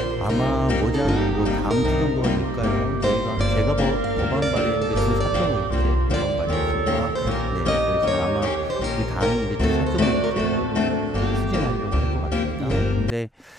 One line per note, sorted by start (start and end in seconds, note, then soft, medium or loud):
0.00 0.21 A#1 medium
0.00 0.29 C5 medium
0.27 0.89 C2 medium
0.27 0.49 C3 medium
0.27 0.49 G3 medium
0.27 0.49 A#3 medium
0.27 2.23 D#4 medium
0.27 0.50 D#4 medium
0.27 0.93 A#4 medium
0.31 0.50 G4 medium
0.69 0.78 C3 medium
0.69 0.79 G3 medium
0.69 0.79 A#3 medium
0.69 0.79 D#4 medium
0.69 0.79 G4 loud
0.94 1.08 A4 medium
1.04 1.67 G1 medium
1.04 1.27 C3 medium
1.04 1.27 G3 medium
1.08 1.27 A#3 medium
1.08 1.28 D#4 medium
1.08 1.27 G4 medium
1.08 1.71 G4 medium
1.45 1.56 C3 medium
1.45 1.56 G3 medium
1.45 1.56 A#3 medium
1.45 1.56 D#4 medium
1.45 1.56 G4 medium
1.71 3.04 A#4 medium
1.82 2.45 C2 medium
1.82 2.04 C3 medium
1.82 2.04 G3 medium
1.82 2.04 A#3 medium
1.82 2.05 D#4 medium
1.82 2.05 G4 medium
2.21 2.34 C3 medium
2.21 2.34 G3 medium
2.21 2.34 A#3 medium
2.21 2.34 D#4 medium
2.21 2.46 F4 medium
2.21 2.34 G4 loud
2.45 2.59 G4 medium
2.59 3.21 G1 medium
2.59 3.09 G4 medium
2.63 2.83 C3 medium
2.63 2.83 G3 medium
2.63 2.83 A#3 medium
2.63 2.83 D#4 medium
2.63 2.83 G4 medium
3.02 3.12 C3 medium
3.02 3.12 G3 medium
3.02 3.12 A#3 medium
3.02 3.12 D#4 medium
3.02 3.12 G4 medium
3.02 3.40 C5 medium
3.37 3.99 G1 medium
3.37 3.59 D3 medium
3.37 3.59 F3 medium
3.37 3.59 A#3 medium
3.37 3.59 D4 medium
3.37 3.60 G4 medium
3.37 4.56 A#4 loud
3.37 3.75 D5 loud
3.78 3.88 D3 medium
3.78 3.88 F3 medium
3.78 3.89 A#3 medium
3.78 3.89 D4 loud
3.78 3.89 G4 medium
4.04 4.38 F5 medium
4.16 4.78 D2 medium
4.16 4.37 D3 medium
4.16 4.38 F3 medium
4.16 4.38 A#3 medium
4.16 4.38 D4 medium
4.16 4.38 G4 medium
4.42 4.77 D5 medium
4.55 4.66 D3 medium
4.55 4.66 F3 medium
4.55 4.66 A#3 medium
4.55 4.66 D4 medium
4.55 4.67 G4 medium
4.55 4.95 A4 medium
4.82 4.97 A4 medium
4.93 5.24 G1 medium
4.93 5.15 D3 medium
4.93 5.15 F3 medium
4.93 5.15 A#3 medium
4.93 5.15 D4 medium
4.93 5.73 G4 medium
4.93 5.15 G4 medium
4.97 5.19 A#4 medium
5.20 6.07 D5 medium
5.32 5.65 A#1 medium
5.32 5.44 D3 medium
5.32 5.44 F3 medium
5.32 5.44 A#3 medium
5.32 5.44 D4 medium
5.32 5.45 G4 loud
5.70 6.03 C2 medium
5.70 5.92 D3 medium
5.70 5.93 F3 medium
5.70 5.92 A#3 medium
5.70 5.93 D4 medium
5.70 6.33 F4 medium
5.70 5.93 G4 medium
6.09 6.42 D2 medium
6.09 6.21 D3 medium
6.09 6.21 F3 medium
6.09 6.21 A#3 medium
6.09 6.21 D4 medium
6.09 6.21 G4 medium
6.14 6.48 D5 medium
6.46 7.09 D#2 medium
6.46 6.69 D#3 medium
6.46 6.70 A#3 medium
6.46 6.70 C#4 medium
6.46 6.70 G4 medium
6.46 7.21 A4 medium
6.46 6.70 A#4 medium
6.53 7.09 C#5 loud
6.86 6.98 D#3 medium
6.86 6.98 A#3 medium
6.86 6.98 C#4 medium
6.86 6.98 G4 medium
6.86 6.98 A#4 medium
7.15 7.27 C5 medium
7.24 7.87 A#1 medium
7.24 7.47 D#3 medium
7.24 7.47 A#3 medium
7.24 7.47 C#4 medium
7.24 9.31 G4 medium
7.24 7.47 G4 medium
7.24 7.47 A#4 medium
7.31 7.65 A#4 medium
7.65 7.76 D#3 medium
7.65 7.76 A#3 medium
7.65 7.76 C#4 medium
7.65 7.76 G4 medium
7.65 7.76 A#4 medium
7.65 8.06 D#5 medium
8.02 8.65 D#2 medium
8.02 8.24 D#3 medium
8.02 8.24 A#3 medium
8.02 8.24 C#4 medium
8.02 8.24 G4 medium
8.02 8.24 A#4 medium
8.08 8.64 C#5 medium
8.42 8.53 D#3 medium
8.42 8.53 A#3 medium
8.42 8.53 C#4 medium
8.42 8.54 G4 medium
8.42 8.53 A#4 medium
8.70 8.84 C5 medium
8.79 9.42 A#1 medium
8.79 9.02 D#3 medium
8.79 9.02 A#3 medium
8.79 9.02 C#4 medium
8.79 9.02 G4 medium
8.79 9.02 A#4 medium
8.84 9.21 A#4 medium
9.21 9.31 D#3 medium
9.21 9.31 A#3 medium
9.21 9.32 C#4 medium
9.21 9.32 G4 medium
9.21 9.32 A#4 medium
9.21 9.57 A#4 medium
9.59 10.21 D2 medium
9.59 9.80 D3 medium
9.59 9.80 A3 medium
9.59 9.80 C4 medium
9.59 10.77 F#4 loud
9.59 9.80 F#4 medium
9.59 9.80 A4 medium
9.64 9.83 A4 medium
9.86 9.99 C5 medium
9.98 10.09 D3 medium
9.98 10.09 A3 medium
9.98 10.09 C4 medium
9.98 10.09 F#4 medium
9.98 10.09 A4 loud
10.02 10.24 D5 medium
10.24 10.29 A#4 medium
10.36 10.98 A1 medium
10.36 10.57 D3 medium
10.36 10.57 A3 medium
10.36 10.57 C4 medium
10.36 10.57 F#4 medium
10.36 10.57 A4 medium
10.36 11.15 A4 medium
10.75 10.86 D3 medium
10.75 10.86 A3 medium
10.75 10.86 C4 medium
10.75 11.16 D4 medium
10.75 10.86 F#4 medium
10.75 10.87 A4 medium
11.13 11.76 G1 medium
11.13 11.35 D3 medium
11.13 11.35 F3 medium
11.13 11.35 A#3 medium
11.13 11.35 D4 medium
11.13 12.54 G4 medium
11.13 11.35 G4 medium
11.18 12.28 G4 medium
11.53 11.64 D3 medium
11.53 11.64 F3 medium
11.53 11.64 A#3 medium
11.53 11.65 D4 medium
11.53 11.65 G4 medium
11.92 12.54 D2 medium
11.92 12.12 D3 medium
11.92 12.13 F3 medium
11.92 12.13 A#3 medium
11.92 12.13 D4 medium
11.92 12.13 G4 medium
12.32 12.42 D3 medium
12.32 12.42 F3 medium
12.32 12.42 A#3 medium
12.32 12.42 D4 medium
12.32 12.43 G4 medium
12.70 13.10 G1 medium
12.70 12.90 D3 medium
12.70 12.90 F3 medium
12.70 12.90 A#3 medium
12.70 12.91 D4 medium
12.70 12.91 G4 medium
12.70 13.06 A#4 medium